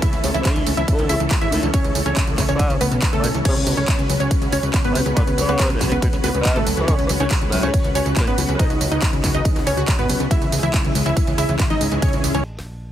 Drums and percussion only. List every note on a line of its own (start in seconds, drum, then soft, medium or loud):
0.02 kick loud
0.02 closed hi-hat loud
0.02 ride medium
0.02 tambourine soft
0.13 closed hi-hat soft
0.13 tambourine soft
0.24 open hi-hat loud
0.24 tambourine medium
0.34 closed hi-hat soft
0.34 tambourine soft
0.45 kick loud
0.45 clap loud
0.45 closed hi-hat loud
0.45 ride medium
0.45 tambourine soft
0.56 closed hi-hat soft
0.56 tambourine soft
0.67 open hi-hat loud
0.67 tambourine medium
0.77 closed hi-hat soft
0.77 tambourine soft
0.88 kick loud
0.88 closed hi-hat loud
0.88 ride medium
0.88 tambourine soft
0.99 closed hi-hat soft
0.99 tambourine soft
1.09 open hi-hat loud
1.09 tambourine medium
1.20 closed hi-hat soft
1.20 tambourine soft
1.31 kick loud
1.31 clap loud
1.31 closed hi-hat loud
1.31 ride medium
1.31 tambourine soft
1.42 closed hi-hat soft
1.42 tambourine soft
1.52 open hi-hat loud
1.52 tambourine medium
1.63 closed hi-hat soft
1.63 tambourine soft
1.74 kick loud
1.74 closed hi-hat loud
1.74 ride medium
1.74 tambourine soft
1.84 closed hi-hat soft
1.84 tambourine soft
1.95 open hi-hat loud
1.95 tambourine medium
2.06 closed hi-hat soft
2.06 tambourine soft
2.17 kick loud
2.17 clap loud
2.17 closed hi-hat loud
2.17 ride medium
2.17 tambourine soft
2.27 closed hi-hat soft
2.27 tambourine soft
2.38 kick medium
2.38 clap soft
2.38 open hi-hat loud
2.38 tambourine medium
2.49 closed hi-hat soft
2.49 tambourine soft
2.59 kick loud
2.59 closed hi-hat loud
2.59 ride medium
2.59 tambourine soft
2.70 closed hi-hat soft
2.70 tambourine soft
2.81 open hi-hat loud
2.81 tambourine medium
2.92 closed hi-hat soft
2.92 tambourine soft
3.02 kick loud
3.02 clap loud
3.02 closed hi-hat loud
3.02 ride medium
3.02 tambourine soft
3.13 closed hi-hat soft
3.13 tambourine soft
3.24 open hi-hat loud
3.24 tambourine medium
3.35 closed hi-hat soft
3.35 tambourine soft
3.45 kick loud
3.45 closed hi-hat loud
3.45 crash medium
3.45 ride medium
3.45 tambourine soft
3.56 closed hi-hat soft
3.56 tambourine soft
3.67 open hi-hat loud
3.67 tambourine medium
3.77 closed hi-hat soft
3.77 tambourine soft
3.88 kick loud
3.88 clap loud
3.88 closed hi-hat loud
3.88 ride medium
3.88 tambourine soft
3.99 closed hi-hat soft
3.99 tambourine soft
4.10 open hi-hat loud
4.10 tambourine medium
4.20 closed hi-hat soft
4.20 tambourine soft
4.31 kick loud
4.31 closed hi-hat loud
4.31 ride medium
4.31 tambourine soft
4.42 closed hi-hat soft
4.42 tambourine soft
4.52 open hi-hat loud
4.52 tambourine medium
4.63 closed hi-hat soft
4.63 tambourine soft
4.74 kick loud
4.74 clap loud
4.74 closed hi-hat loud
4.74 ride medium
4.74 tambourine soft
4.84 closed hi-hat soft
4.84 tambourine soft
4.95 open hi-hat loud
4.95 tambourine medium
5.06 closed hi-hat soft
5.06 tambourine soft
5.17 kick loud
5.17 closed hi-hat loud
5.17 ride medium
5.17 tambourine soft
5.27 closed hi-hat soft
5.27 tambourine soft
5.38 open hi-hat loud
5.38 tambourine medium
5.49 closed hi-hat soft
5.49 tambourine soft
5.59 kick loud
5.59 clap loud
5.59 closed hi-hat loud
5.59 ride medium
5.59 tambourine soft
5.70 closed hi-hat soft
5.70 tambourine soft
5.81 kick medium
5.81 clap soft
5.81 open hi-hat loud
5.81 tambourine medium
5.92 closed hi-hat soft
5.92 tambourine soft
6.02 kick loud
6.02 closed hi-hat loud
6.02 ride medium
6.02 tambourine soft
6.13 closed hi-hat soft
6.13 tambourine soft
6.24 open hi-hat loud
6.24 tambourine medium
6.34 closed hi-hat soft
6.34 tambourine soft
6.45 kick loud
6.45 clap loud
6.45 closed hi-hat medium
6.45 ride medium
6.45 tambourine soft
6.56 closed hi-hat soft
6.56 tambourine soft
6.67 open hi-hat loud
6.67 tambourine medium
6.77 closed hi-hat soft
6.77 tambourine soft
6.88 kick loud
6.88 closed hi-hat loud
6.88 ride medium
6.88 tambourine soft
6.99 closed hi-hat soft
6.99 tambourine soft
7.09 open hi-hat loud
7.09 tambourine medium
7.20 tambourine soft
7.31 kick loud
7.31 clap loud
7.31 closed hi-hat medium
7.31 ride medium
7.31 tambourine soft
7.42 closed hi-hat soft
7.42 tambourine soft
7.52 open hi-hat loud
7.52 tambourine medium
7.63 closed hi-hat soft
7.63 tambourine soft
7.74 kick loud
7.74 closed hi-hat medium
7.74 ride medium
7.74 tambourine soft
7.84 closed hi-hat soft
7.84 tambourine soft
7.95 open hi-hat loud
7.95 tambourine medium
8.06 closed hi-hat soft
8.06 tambourine soft
8.17 kick loud
8.17 clap loud
8.17 closed hi-hat medium
8.17 ride medium
8.17 tambourine soft
8.27 closed hi-hat soft
8.27 tambourine soft
8.38 open hi-hat loud
8.38 tambourine medium
8.49 closed hi-hat soft
8.49 tambourine soft
8.59 kick loud
8.59 closed hi-hat medium
8.59 ride medium
8.59 tambourine soft
8.70 closed hi-hat soft
8.70 tambourine soft
8.81 open hi-hat loud
8.81 tambourine medium
8.92 closed hi-hat soft
8.92 tambourine soft
9.02 kick loud
9.02 clap loud
9.02 closed hi-hat medium
9.02 ride medium
9.02 tambourine soft
9.13 closed hi-hat soft
9.13 tambourine soft
9.24 kick medium
9.24 clap soft
9.24 open hi-hat loud
9.24 tambourine medium
9.35 closed hi-hat soft
9.35 tambourine soft
9.45 kick loud
9.45 closed hi-hat medium
9.45 ride medium
9.45 tambourine soft
9.56 closed hi-hat soft
9.56 tambourine soft
9.67 open hi-hat loud
9.67 tambourine medium
9.77 closed hi-hat soft
9.77 tambourine soft
9.88 kick loud
9.88 clap loud
9.88 closed hi-hat medium
9.88 ride medium
9.88 tambourine soft
9.99 closed hi-hat soft
9.99 tambourine soft
10.09 open hi-hat loud
10.09 tambourine medium
10.20 closed hi-hat soft
10.20 tambourine soft
10.31 kick loud
10.31 closed hi-hat medium
10.31 ride medium
10.31 tambourine soft
10.42 closed hi-hat soft
10.42 tambourine soft
10.52 open hi-hat loud
10.52 tambourine medium
10.63 closed hi-hat soft
10.63 tambourine soft
10.74 kick loud
10.74 clap loud
10.74 closed hi-hat medium
10.74 ride medium
10.74 tambourine soft
10.85 closed hi-hat soft
10.85 tambourine soft
10.95 open hi-hat loud
10.95 tambourine medium
11.06 closed hi-hat soft
11.06 tambourine soft
11.17 kick loud
11.17 closed hi-hat medium
11.17 ride medium
11.17 tambourine soft
11.27 closed hi-hat soft
11.27 tambourine soft
11.38 open hi-hat loud
11.38 tambourine medium
11.49 closed hi-hat soft
11.49 tambourine soft
11.59 kick loud
11.59 clap loud
11.59 closed hi-hat medium
11.59 ride medium
11.59 tambourine soft
11.70 closed hi-hat soft
11.70 tambourine soft
11.81 open hi-hat loud
11.81 tambourine medium
11.92 closed hi-hat soft
11.92 tambourine soft
12.02 kick loud
12.02 closed hi-hat medium
12.02 ride medium
12.02 tambourine soft
12.13 closed hi-hat soft
12.13 tambourine soft
12.24 open hi-hat loud
12.24 tambourine medium
12.35 closed hi-hat soft
12.35 tambourine soft